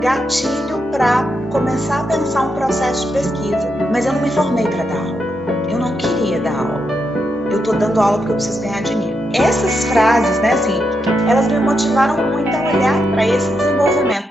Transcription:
0.00 0.96 D2 medium
0.00 0.96 D3 medium
0.00 0.43 A3 medium
0.00 0.44 D4 medium
0.00 0.44 E4 medium
0.00 0.19 A4 medium
0.00 0.44 D5 medium
0.16 0.45 B4 medium
0.43 0.91 A3 medium
0.43 0.74 D4 medium
0.43 0.91 E4 medium
0.43 0.70 A4 medium
0.43 0.92 D5 medium
0.73 0.99 D4 soft
0.73 1.81 G4 medium
1.00 1.52 A1 medium
1.00 1.52 A2 medium
1.00 1.47 G3 medium
1.00 1.47 D4 medium
1.00 1.48 E4 medium
1.00 1.48 A4 medium
1.55 2.63 A1 medium
1.55 2.63 A2 medium
1.55 2.03 G3 medium
1.55 2.03 C#4 medium
1.55 2.03 E4 medium
1.55 2.03 A4 medium
2.11 2.59 G3 medium
2.11 2.59 C#4 medium
2.11 2.59 E4 medium
2.11 2.59 A4 medium
2.11 2.38 C#5 medium
2.40 2.66 F#5 medium
2.67 4.32 D2 medium
2.67 4.34 D3 medium
2.67 4.32 D3 medium
2.67 3.15 F#3 medium
2.67 4.34 A3 medium
2.67 3.16 A3 medium
2.67 3.16 D4 medium
2.67 4.34 F#4 medium
2.67 3.49 F#4 medium
2.67 3.16 A4 medium
2.67 3.55 D5 medium
3.23 3.71 F#3 medium
3.23 3.71 C#4 soft
3.23 3.71 D4 medium
3.23 3.71 A4 medium
3.52 3.78 E5 medium
3.79 4.27 F#3 medium
3.79 4.27 C#4 medium
3.79 4.27 D4 medium
3.79 4.27 F#4 medium
3.79 4.09 E5 medium
4.10 4.38 D5 medium
4.36 6.00 F#1 medium
4.36 6.00 F#2 medium
4.36 6.02 E3 medium
4.36 4.83 F#3 medium
4.36 6.02 A#3 medium
4.36 4.84 C#4 medium
4.36 4.84 E4 medium
4.36 7.68 F#4 medium
4.36 4.64 A#4 medium
4.36 4.65 C#5 medium
4.65 4.91 A#4 medium
4.92 5.39 F#3 medium
4.92 5.39 C#4 medium
4.92 5.40 E4 medium
4.92 5.39 A#4 medium
5.20 5.49 B4 medium
5.47 5.95 F#3 medium
5.47 5.95 C#4 medium
5.47 5.95 E4 medium
5.47 5.95 A#4 medium
5.47 5.87 C#5 medium
6.03 7.67 B1 medium
6.03 7.68 B2 medium
6.03 7.70 D3 medium
6.03 6.51 A3 medium
6.03 9.36 A3 medium
6.03 6.51 D4 medium
6.03 6.51 F#4 medium
6.03 6.58 A4 medium
6.03 6.51 B4 medium
6.03 7.70 B4 medium
6.03 6.84 C#5 medium
6.59 7.07 A3 medium
6.59 7.07 D4 medium
6.59 7.07 F#4 medium
6.59 7.07 A4 medium
6.89 7.46 D5 medium
7.15 7.63 A3 medium
7.15 7.63 D4 medium
7.15 7.63 F#4 medium
7.15 7.44 B4 medium
7.46 7.52 B4 medium
7.51 7.58 A4 medium
7.59 7.71 B4 medium
7.71 9.36 A1 medium
7.71 9.35 A2 medium
7.71 9.37 C#3 medium
7.71 8.19 A3 medium
7.71 7.74 C#4 medium
7.71 9.38 E4 medium
7.71 8.19 E4 medium
7.71 7.80 A4 medium
7.71 9.37 B4 medium
7.71 7.77 B4 medium
7.76 7.87 C#4 soft
7.88 8.27 C#4 soft
7.88 9.08 A4 medium
8.28 8.75 A3 medium
8.28 8.75 C#4 medium
8.28 8.75 E4 soft
8.28 8.76 B4 medium
8.83 9.31 A3 medium
8.83 9.31 C#4 medium
8.83 9.31 E4 medium
8.83 9.31 B4 medium
9.38 11.02 D2 medium
9.38 11.03 D3 medium
9.38 9.86 A3 medium
9.38 9.86 D4 medium
9.38 9.86 F#4 medium
9.38 9.87 B4 loud
9.67 10.69 B3 medium
9.95 10.42 A3 medium
9.95 10.42 D4 medium
9.95 10.42 F#4 medium
9.95 10.42 B4 medium
10.23 10.52 D5 loud
10.52 10.98 A3 medium
10.52 10.99 D4 medium
10.52 10.99 F#4 medium
10.52 10.79 B4 medium
10.52 10.80 C#5 loud
10.80 10.99 B4 medium
11.01 11.06 B4 medium
11.06 12.70 A1 medium
11.06 12.70 A2 medium
11.06 11.54 A3 medium
11.06 12.08 A3 medium
11.06 11.09 C#4 medium
11.06 11.10 E4 medium
11.06 12.15 A4 medium
11.06 11.54 B4 medium
11.11 11.61 C#4 medium
11.11 11.61 E4 medium
11.62 12.09 A3 medium
11.62 12.09 C#4 medium
11.62 12.10 E4 medium
11.62 12.09 G4 medium
11.90 12.16 D5 medium
12.17 12.65 A3 medium
12.17 12.65 C#4 medium
12.17 12.65 E4 medium
12.17 12.65 B4 medium
12.17 12.44 E5 medium
12.46 12.98 B3 medium
12.46 12.72 G5 medium
12.66 13.15 E4 medium
12.73 14.12 G1 medium
12.73 14.12 G2 medium
12.73 13.21 G3 loud
12.73 13.21 E4 medium
12.73 13.21 F#4 medium
12.73 13.21 B4 loud
13.29 13.77 G3 medium
13.29 13.76 E4 medium
13.29 13.76 F#4 medium
13.29 13.56 B4 medium
13.29 13.57 D5 medium
13.59 13.84 D5 loud
13.86 14.12 G3 medium
13.86 14.12 E4 medium
13.86 14.12 F#4 soft
13.86 14.12 F#4 medium
13.86 14.12 B4 medium
13.86 14.12 C#5 loud
14.05 14.12 A4 medium

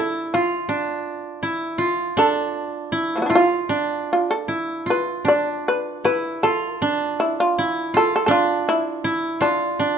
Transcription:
0.00 0.68 D4 medium
0.00 0.40 E4 medium
0.00 0.30 A4 medium
0.34 1.75 F4 medium
0.34 1.49 F4 medium
0.69 2.17 D4 medium
1.43 1.84 E4 medium
1.78 2.98 F4 medium
2.17 3.69 D4 medium
2.17 3.28 A4 medium
2.92 3.36 E4 medium
3.16 3.26 F3 soft
3.16 3.22 A3 soft
3.22 3.29 B3 soft
3.22 3.35 D4 soft
3.30 3.42 E4 soft
3.30 4.54 F4 medium
3.35 4.07 F4 medium
3.69 5.24 D4 medium
4.13 4.29 F4 medium
4.31 4.84 A4 medium
4.48 4.92 E4 medium
4.86 6.10 F4 medium
4.90 5.26 B4 medium
5.25 6.81 D4 medium
5.25 5.64 D5 medium
5.68 6.03 B4 medium
6.04 6.50 E4 medium
6.04 6.41 B4 medium
6.43 7.64 F4 medium
6.43 7.16 A4 medium
6.82 8.28 D4 medium
7.20 7.37 E4 medium
7.40 7.91 F4 medium
7.58 8.00 E4 medium
7.94 9.10 F4 medium
7.94 8.13 A4 medium
8.16 8.25 A4 medium
8.26 9.79 D4 medium
8.26 8.31 A4 medium
8.31 8.65 F4 medium
8.69 9.39 E4 medium
9.04 9.47 E4 medium
9.41 9.98 D4 medium
9.41 9.98 F4 medium
9.79 9.98 D4 medium

